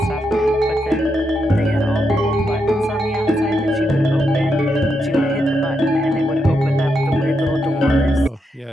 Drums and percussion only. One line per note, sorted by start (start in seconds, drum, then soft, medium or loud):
0.02 kendang low medium
0.32 kendang high medium
0.48 kendang slap soft
0.92 kendang slap soft
0.92 kendang high soft
1.22 kendang slap soft
1.50 kendang low medium
1.65 kendang slap soft
2.10 kendang high soft
2.10 kendang low soft
2.39 kendang low medium
2.69 kendang high medium
2.85 kendang slap soft
3.29 kendang slap soft
3.29 kendang high medium
3.59 kendang slap soft
3.59 kendang high soft
3.90 kendang low medium
4.05 kendang slap soft
4.20 kendang low soft
4.82 kendang high soft
4.82 kendang low medium
5.14 kendang high medium
5.31 kendang slap soft
5.64 kendang slap soft
5.79 kendang slap soft
5.79 kendang high soft
6.12 kendang slap soft
6.12 kendang high soft
6.29 kendang slap soft
6.45 kendang low medium
6.62 kendang slap soft
6.78 kendang slap soft
7.12 kendang slap soft
7.12 kendang high soft
7.12 kendang low soft
7.47 kendang slap soft
7.47 kendang low medium
7.64 kendang slap soft
8.17 kendang slap soft